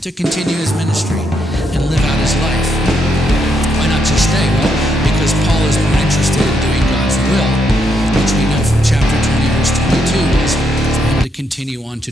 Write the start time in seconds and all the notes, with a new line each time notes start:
0.24 snare
0.47 snare
0.66 high tom
0.88 high tom
1.10 mid tom
1.32 mid tom
1.54 floor tom
1.76 floor tom
1.97 D1 D2 A2 D3, kick, crash
2.22 snare
2.42 crash
2.85 F1 F2 C3 F3, snare, crash
3.29 D1 D2 A2 D3, kick, crash
3.74 crash
4.17 G#1 G#2 D#3 G#3, kick, snare, crash
4.61 D1 D2 A2 D3, snare, crash
5.05 G#1 G#2 D#3 G#3, kick, crash
5.50 kick, crash
5.74 snare
5.93 G1 G2 D3 G3, kick, crash
6.37 D1 D2 A2 D3, snare, crash
6.81 C2 C3 G3 C4, kick, crash
7.25 crash
7.69 A1 A2 E3 A3, kick, snare, crash
8.13 G1 G2 D3 G3, snare, crash
8.57 D1 D2 A2, crash
9.01 D1 D2 A2 D3, kick, crash
9.46 crash
9.88 F1 F2 C3 F3, crash
9.93 snare
10.32 D1 D2 A2 D3, kick, crash
10.77 crash
11.19 G#1 G#2 D#3 G#3, kick, crash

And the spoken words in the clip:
to continue his ministry and live out his life? Why not just stay? Well, because Paul is more interested in doing God's will, which we know from chapter 20, verse 22, was for him to continue on to